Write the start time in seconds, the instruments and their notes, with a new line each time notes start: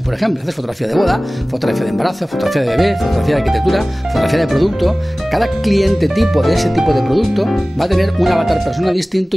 0.03 upright bass C3, closed hi-hat
0.37 closed hi-hat
0.59 closed hi-hat
0.71 closed hi-hat
0.94 grand piano A#3 C4 D4 F#4 A4
1.06 upright bass C3, closed hi-hat
1.28 closed hi-hat
1.40 upright bass C3, closed hi-hat
1.63 grand piano G3 A#3 D4 F4 A4
1.75 closed hi-hat
2.09 closed hi-hat
2.31 grand piano G3 C4 D4 E4 C5
2.43 grand piano D5, closed hi-hat
2.67 grand piano E5
2.77 upright bass F2, grand piano F5, ride
3.00 grand piano E3 A3 C4 G4 F5, kick, crash
3.11 upright bass E2, hi-hat pedal
3.23 upright bass C2
3.35 upright bass A1, grand piano E5
3.45 upright bass D2, grand piano G5, ride
3.68 grand piano A3 C4 E4 G4, snare
3.80 upright bass C2, hi-hat pedal, ride
4.03 grand piano F5, ride
4.14 upright bass E2, grand piano A#3 D4 E4 G4 E5, ride
4.48 upright bass D2, grand piano D5, hi-hat pedal, ride
4.60 upright bass A#1
4.72 upright bass G1, grand piano C5
4.83 upright bass D#2, ride
5.17 upright bass C2, grand piano D#5, hi-hat pedal, ride
5.40 grand piano C5, ride
5.51 upright bass D2, ride
5.77 grand piano C5
5.85 upright bass E2, grand piano C5, hi-hat pedal, ride
6.09 grand piano D5, ride
6.19 upright bass F2, grand piano D5, ride
6.43 grand piano C4 E4 F4 A4 E5, snare
6.54 upright bass A2, grand piano F5, hi-hat pedal, ride
6.77 grand piano G5, ride
6.88 upright bass A#2, grand piano C4 C#4 F4 G#4, ride
7.11 muted upright bass stroke
7.22 upright bass G#2, hi-hat pedal, ride
7.45 grand piano C4 C#4 F4 G4
7.56 upright bass D#2, ride
7.80 snare
7.91 upright bass F2, grand piano C#5, hi-hat pedal, ride
8.15 grand piano D#5
8.25 upright bass G#2, grand piano A#3 C4 D#4 G4 F5, snare, ride
8.47 grand piano F5, kick, crash
8.60 upright bass D#2, hi-hat pedal
8.83 grand piano D#5, ride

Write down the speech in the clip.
Por ejemplo, haces fotografía de boda, fotografía de embarazo, fotografía de bebé, fotografía de arquitectura, fotografía de producto. Cada cliente tipo de ese tipo de producto va a tener un avatar persona distinto